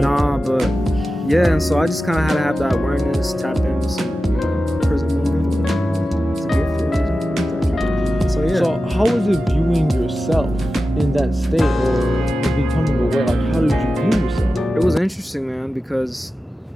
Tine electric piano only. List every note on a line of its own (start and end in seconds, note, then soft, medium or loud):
0.00 0.61 C#3 medium
0.00 0.62 G#3 soft
0.00 0.62 C4 medium
0.00 0.62 F4 medium
0.00 1.00 G#4 medium
0.00 0.62 C5 medium
0.00 0.62 C#5 medium
0.00 0.98 F5 medium
0.62 1.21 F#3 medium
0.62 1.22 G#3 medium
0.62 1.22 D4 medium
1.40 1.45 D5 medium
1.45 2.68 F#3 medium
1.45 2.68 C#4 medium
1.45 2.68 F4 medium
1.45 2.26 F#4 medium
1.45 2.32 D#5 medium
2.29 2.70 D#4 medium
2.29 2.73 C5 medium
2.71 4.32 F4 medium
2.71 4.40 C#5 medium
4.35 4.40 B4 medium
4.35 4.83 C5 medium
4.42 4.81 D#4 medium
4.80 5.62 A#4 medium
4.84 5.24 C#4 medium
5.25 6.48 G3 medium
5.25 6.48 C#4 medium
5.25 5.67 E4 medium
5.64 6.46 C#5 loud
5.69 6.48 E4 medium
6.49 6.69 D#5 loud
6.54 6.72 G4 medium
6.92 7.75 E5 loud
6.96 7.70 G#4 medium
7.37 7.75 C#4 soft
7.37 7.75 E4 medium
7.37 7.75 G4 medium
7.73 7.78 F5 medium
7.77 9.02 F#3 medium
7.77 9.02 A#3 soft
7.77 9.02 C4 soft
7.77 9.03 F4 medium
7.77 10.71 F#4 medium
7.77 10.70 D#5 loud
11.59 12.92 A#2 loud
11.59 12.92 A#3 loud
11.59 12.93 C#4 loud
11.59 12.93 G#4 loud
11.59 12.93 C5 loud
13.70 14.12 A#2 medium
13.70 14.13 A#3 medium
13.70 14.13 C#4 medium
13.70 14.13 G#4 medium
13.70 14.14 D#5 medium
14.54 14.89 A#2 medium
14.54 14.90 A#3 medium
14.54 14.90 F#4 medium
14.54 14.91 G#4 medium
14.54 14.91 D5 medium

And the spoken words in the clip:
Nah, but yeah, and so I just kind of had to have that awareness, tap in with some, you know, prison moment, whatnot. You know, it's a gift for a reason, you know, type shit, type shit. And so yeah, So how was it viewing yourself in that state or like, becoming aware? Like how did you view yourself? it was interesting, man, because